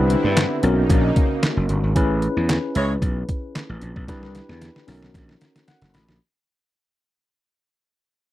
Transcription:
Already playing: C2 D3 B3 C4 D4 E4 G4 B4
0.10 closed hi-hat
0.24 G2
0.37 snare, clap, closed hi-hat
0.63 B1 C#3 A#3 C#4 D#4 F#4 A#4, closed hi-hat
0.90 A#1, kick, closed hi-hat
1.16 kick, closed hi-hat
1.43 snare, clap, closed hi-hat
1.57 F#1
1.69 G1, closed hi-hat
1.83 G#1
1.95 A1 C#4 E4 G#4 B4, kick, closed hi-hat
2.22 closed hi-hat
2.37 E2
2.49 snare, clap, closed hi-hat
2.75 C#2 G#3 E4 C#5, closed hi-hat
3.02 B1, kick, closed hi-hat
3.29 kick, closed hi-hat
3.55 snare, clap, closed hi-hat
3.69 A1
3.82 A#1, closed hi-hat
3.96 B1, kick
4.08 C2 D4 E4 G4 B4, kick, snare, closed hi-hat
4.23 snare
4.35 snare, closed hi-hat
4.49 E2, snare
4.62 snare, closed hi-hat
4.76 snare
4.87 B1 C#4 D#4 F#4 A#4, snare, open hi-hat
5.02 snare
5.14 A#1, kick, snare, closed hi-hat
5.29 snare
5.41 snare, closed hi-hat
5.56 snare, closed hi-hat
5.68 F#5, snare, closed hi-hat
5.82 F#1, snare, closed hi-hat
5.94 A1 B5, snare, open hi-hat
6.08 A#1, snare

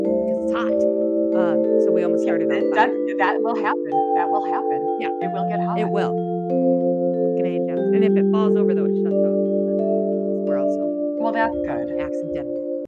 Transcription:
0.05 A3 C5
0.37 E4
0.69 G4 D5
1.01 E4
1.32 A3 C5
1.64 G4 A4
1.97 E4
2.29 G4
2.60 D4 B4
2.92 F4
3.23 A4
3.57 F4
3.92 A4 G5
4.25 F4
4.56 A4
4.88 F4
5.22 F3 F5
5.53 F4
5.86 A4
6.18 F4
6.50 C4 C5
6.81 F4
7.14 A4
7.46 F4
7.77 G3 G4
8.10 F4
8.41 A4
8.76 F4
9.11 D4 D5
9.45 F4
9.79 A4 E5
10.12 F4
10.47 D4 D5
10.82 F4
11.17 C5
11.52 F4
11.87 C5
12.22 F4
12.56 C5

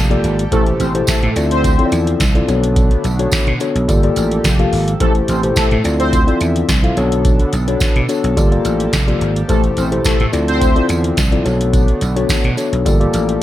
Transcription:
Already playing: F1 F3 A#3 G4 A4
0.10 A#3 F4 G4 A4 D5, closed hi-hat
0.24 G#1, closed hi-hat, tambourine
0.39 closed hi-hat
0.51 A1 B2 A3 E4 G4 A4 C5, kick, closed hi-hat, tambourine
0.66 closed hi-hat
0.80 A1 C4 C5, closed hi-hat, tambourine
0.94 B2 E4 G4 A4 C5, closed hi-hat
1.07 A3 A4, muted slap bass stroke, kick, snare, closed hi-hat, tambourine
1.23 A2 A3 A4, closed hi-hat
1.36 D2 D3 F3 C4 E4 F4 A4 D5 E5, closed hi-hat, tambourine
1.51 C4 C5, closed hi-hat
1.64 kick, closed hi-hat, tambourine
1.79 C4 E4 F4 A4 C#5, closed hi-hat
1.86 D5
1.92 E2, closed hi-hat, tambourine
2.07 closed hi-hat
2.20 C2, kick, snare, closed hi-hat, tambourine
2.35 C4 E4 F4 A4 D5, closed hi-hat
2.48 B1 D3 A3 B3 D4 F#4 A4 C#5, closed hi-hat, tambourine
2.64 closed hi-hat
2.76 kick, closed hi-hat, tambourine
2.91 closed hi-hat
3.04 B1, closed hi-hat, tambourine
3.19 B3 D4 F#4 A4 C#5, closed hi-hat
3.32 muted slap bass stroke, kick, snare, closed hi-hat, tambourine
3.47 B2, closed hi-hat
3.60 B3 D4 F#4 A4 C#5, closed hi-hat, tambourine
3.75 B1, closed hi-hat
3.88 G1 F3 A#3 F4 G4 A4 D5, kick, closed hi-hat, tambourine
4.03 A#3 F4 G4 A4 D5, closed hi-hat
4.16 A1, closed hi-hat, tambourine
4.31 closed hi-hat
4.44 F1, kick, snare, closed hi-hat, tambourine
4.59 A#3 F4 G4 A4 F5, closed hi-hat
4.73 G#1, open hi-hat, tambourine
4.88 closed hi-hat
5.00 A1 B2 A3 E4 G4 A4 C5, kick, closed hi-hat
5.15 closed hi-hat
5.28 A1 C4 C5, closed hi-hat, tambourine
5.43 B2 E4 G4 A4 C5, closed hi-hat
5.56 A3 A4, muted slap bass stroke, kick, snare, closed hi-hat, tambourine
5.71 A2 A3 A4, closed hi-hat
5.84 D2 D3 F3 C4 E4 F4 A4 D5 E5, closed hi-hat, tambourine
5.99 C4 C5, closed hi-hat
6.13 kick, closed hi-hat, tambourine
6.27 C4 E4 F4 A4 D5, closed hi-hat
6.40 E2, closed hi-hat, tambourine
6.56 closed hi-hat
6.69 C2, kick, snare, closed hi-hat, tambourine
6.83 C4 E4 F4 A4 F5, closed hi-hat
6.96 B1 D3 B3 D4 F#4 A4 C#5, closed hi-hat, tambourine
7.12 closed hi-hat
7.25 kick, closed hi-hat, tambourine
7.39 closed hi-hat
7.53 B1, closed hi-hat, tambourine
7.67 B3 D4 F#4 A4 C#5, closed hi-hat
7.80 muted slap bass stroke, kick, snare, closed hi-hat, tambourine
7.96 B2, closed hi-hat
8.08 B3 D4 F#4 A4 C#5, closed hi-hat, tambourine
8.24 B1, closed hi-hat
8.37 G1 F3 A#3 F4 G4 A4 D5, kick, closed hi-hat, tambourine
8.51 A#3 F4 G4 A4 D5, closed hi-hat
8.65 A1, closed hi-hat, tambourine
8.80 closed hi-hat
8.93 F1, kick, snare, closed hi-hat, tambourine
9.07 A#3 F4 G4 A4 D5, closed hi-hat
9.21 G#1, closed hi-hat
9.36 closed hi-hat
9.48 A1 B2 A3 E4 G4 A4 C5, kick, closed hi-hat, tambourine
9.64 closed hi-hat
9.77 A1 C4 C5, closed hi-hat, tambourine
9.91 B2 E4 G4 A4 C5, closed hi-hat
10.05 A3 A4, muted slap bass stroke, kick, snare, closed hi-hat, tambourine
10.20 A2 A3 A4, closed hi-hat
10.32 D2 D3 F3 C4 E4 F4 A4 D5 E5, closed hi-hat, tambourine
10.48 C4 C5, closed hi-hat
10.61 kick, closed hi-hat, tambourine
10.75 C4 E4 F4 A4 D5, closed hi-hat
10.89 E2, closed hi-hat, tambourine
11.04 closed hi-hat
11.17 C2, kick, snare, closed hi-hat, tambourine
11.31 C4 E4 F4 A4 D5, closed hi-hat
11.45 B1 D3 A3 B3 D4 F#4 A4 C#5, closed hi-hat, tambourine
11.61 closed hi-hat
11.73 kick, closed hi-hat, tambourine
11.88 closed hi-hat
12.01 B1, closed hi-hat, tambourine
12.16 B3 D4 F#4 A4 C#5, closed hi-hat
12.29 muted slap bass stroke, kick, snare, closed hi-hat, tambourine
12.44 B2, closed hi-hat
12.57 B3 D4 F#4 A4 C#5, closed hi-hat, tambourine
12.73 B1, closed hi-hat
12.85 G1 F3 A#3 F4 G4 A4 D5, kick, closed hi-hat, tambourine
13.00 A#3 F4 G4 A4 D5, closed hi-hat
13.13 A1, closed hi-hat, tambourine
13.29 closed hi-hat

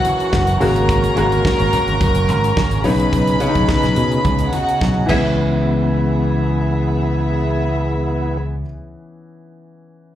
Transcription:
Already playing: C#3 E3 F#3 A#3 C#4 E4 F#4 F#5
0.05 closed hi-hat, high conga
0.20 closed hi-hat
0.33 F#1, kick, snare, muted conga, high conga
0.47 closed hi-hat
0.60 G#1 C#3 G#3 A#3 F#4 A#4 A#5, open hi-hat, low conga
0.76 closed hi-hat
0.89 kick, closed hi-hat, muted conga
1.04 closed hi-hat
1.16 G#1 C#3 G#3 A#3 F#4, closed hi-hat
1.32 closed hi-hat, high conga
1.45 kick, snare, muted conga, high conga
1.60 G#1, closed hi-hat
1.73 closed hi-hat, low conga
1.88 G#1, closed hi-hat
2.01 F#1, kick, closed hi-hat, muted conga, high conga, low conga
2.15 closed hi-hat, muted conga
2.28 G#1, closed hi-hat, high conga
2.44 closed hi-hat
2.57 G#1, kick, snare, muted conga, high conga
2.71 closed hi-hat, muted conga
2.83 B1 C#3 B3 C#4 D#4 B4 B5, open hi-hat, low conga
3.00 closed hi-hat
3.13 B1, kick, closed hi-hat, muted conga
3.27 closed hi-hat, muted conga
3.40 C#3 B3 C#4, closed hi-hat
3.48 D#4
3.55 B1, kick, closed hi-hat, high conga
3.69 kick, snare, muted conga, high conga
3.83 B1, snare, closed hi-hat
3.96 B2, closed hi-hat, low conga
4.12 closed hi-hat
4.25 C#2, kick, closed hi-hat, muted conga, high conga, low conga
4.39 closed hi-hat, muted conga
4.52 F#4 F#5, closed hi-hat, high conga
4.69 closed hi-hat
4.81 B1, kick, snare, muted conga, high conga
5.06 C#2 E3 B3 C#4 E4 G#4 E5, kick, crash, high conga
5.12 E4

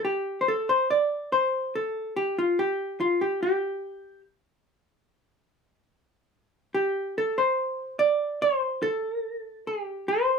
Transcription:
0.05 G4
0.41 C5
0.48 A4
0.69 C5
0.90 D5
1.32 C5
1.75 A4
2.16 G4
2.38 F4
2.59 G4
3.00 F4
3.21 G4
3.43 G4
6.74 G4
7.18 A4
7.38 C5
7.99 D5
8.42 C5
8.82 A4
9.67 G4
10.08 C5

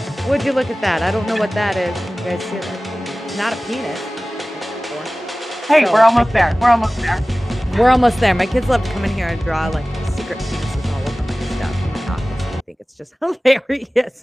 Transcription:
Already playing: F#3 A3 C#4 A4, riser
0.07 C#3, kick
0.18 F#2, snare, ride
0.30 F#2
0.40 A2, snare, ride
0.52 kick
0.61 F#2, ride
0.85 F#2, kick, ride
0.96 E2, snare
1.06 F#2, snare, ride
1.19 F#2
1.28 snare, ride
1.41 F#3, kick
1.50 G#2, ride
1.63 F#2
1.72 F#2, ride
1.85 E2, ride
1.95 F#2, snare, ride
2.07 kick
2.17 A2, ride
2.29 F#2, ride
2.40 snare, ride
2.51 F#3
2.62 F#2 G#4, snare, ride
2.75 ride
2.84 F#2, ride
3.06 F#1, snare, ride
3.29 F#2, open hi-hat
3.51 F#2, snare, ride
3.73 F#2, ride
3.95 F#1, snare, ride
4.17 F#2, ride
4.39 F#2, snare, ride
4.61 F#2, snare, ride
4.83 F#2, snare, ride
5.05 F#2, snare, ride
5.28 F#2, snare, ride
5.40 snare, ride
5.50 F#2, snare, ride
5.63 snare
5.73 F#2
5.85 snare
5.94 F#2, snare
6.08 snare
6.17 F#1 F#2 C#3 F#3 A3 F#4, kick, ride, sub drop
6.30 ride
6.39 F#2, ride
6.51 E1, kick
6.61 F#1, snare, ride
6.84 F#1 F#2, open hi-hat
6.97 snare
7.06 A2, ride
7.18 C#3, kick
7.28 F#1 F#2, snare, ride
7.41 F#2
7.50 A2, snare, ride
7.62 F#1, kick
7.73 F#2, ride
7.95 F#1 F#2, kick, ride
8.07 E2, snare
8.17 F#2, snare, ride
8.30 E1 F#2
8.39 snare, ride
8.52 F#3, kick
8.62 F#1 G#2, ride
8.74 F#2
8.84 F#2, ride
8.96 E2, ride
9.06 F#1 F#2, snare, ride
9.18 kick
9.29 A2, ride
9.41 F#1 F#2, kick
9.63 F#3
9.73 F#1 F#2, kick, ride
9.85 ride
9.94 F#2, ride
10.07 E1, kick
10.17 F#1, snare, ride
10.40 F#1 F#2, open hi-hat
10.52 snare
10.62 A2, ride
10.74 C#3, kick
10.84 F#1 F#2, snare, ride
10.96 F#2
11.06 A2, snare, ride
11.19 F#1, kick
11.28 F#2, snare, ride
11.41 snare, ride
11.50 F#1 F#2, snare, ride
11.63 E2, snare, ride
11.72 F#2, snare, ride
11.85 E1 F#2
11.95 snare, ride
12.07 F#3, kick
12.17 F#1 G#2, ride
12.29 F#2
12.39 F#2, ride
12.52 E2, ride

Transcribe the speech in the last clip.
Would you look at that? I don't know what that is. Can you guys see that? It's not a penis, which I'm thankful for. Hey, So, we're almost there. We're almost there. We're almost there. My kids love to come in here and draw like secret penises all over my stuff in my office, and they think it's just hilarious.